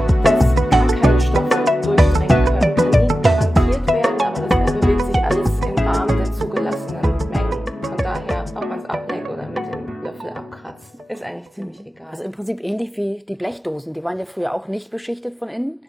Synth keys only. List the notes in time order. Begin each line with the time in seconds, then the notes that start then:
0.25 B3 D4 F#4 A4
0.71 B3 D4 F#4 A4
1.03 B3 D4 F#4 B4
1.51 B3 D4 F#4 B4
1.98 B3 D4 F#4 B4
2.30 B3 D4 F#4 B4
2.77 B3 D4 F#4 B4
3.24 B3 D4 F#4 B4
3.56 B3 E4 F#4 G#4
4.04 B3 E4 F#4 G#4
4.51 B3 E4 F#4 G#4
4.82 B3 E4 F#4 G#4
5.30 B3 E4 F#4 G#4
5.77 A3 C#4 E4 G#4
6.08 A3 C#4 E4 G#4
6.56 A3 C#4 E4 G#4
7.03 A3 C#4 E4 G#4
7.34 A3 C#4 E4 G#4
7.83 A3 C#4 E4 G#4
8.61 A3 B3 D4 F#4
9.09 A3 B3 D4 F#4
9.56 A3 B3 D4 F#4
9.87 A3 B3 D4 F#4
10.35 A3 B3 D4 F#4
11.14 F#3 B3 D4 F#4
11.62 F#3 B3 D4 F#4
12.08 F#3 B3 D4 F#4
12.40 F#3 B3 D4 F#4
12.88 F#3 B3 D4 F#4